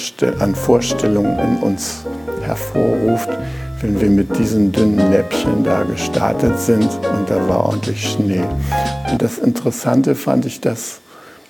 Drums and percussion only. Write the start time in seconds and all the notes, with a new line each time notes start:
4.42 brush sweep, kick
4.76 snare, hi-hat pedal
4.98 snare
5.32 snare
5.44 brush sweep, kick
6.13 snare, hi-hat pedal
6.46 brush sweep, kick
6.80 snare, hi-hat pedal
7.02 snare
7.49 brush sweep, kick
7.71 snare
7.83 snare, hi-hat pedal
8.04 snare
8.51 brush sweep, kick
8.85 snare, hi-hat pedal
9.07 snare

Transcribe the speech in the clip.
an Vorstellungen in uns hervorruft, wenn wir mit diesen dünnen Läppchen da gestartet sind und da war ordentlich Schnee. Und das Interessante fand ich, dass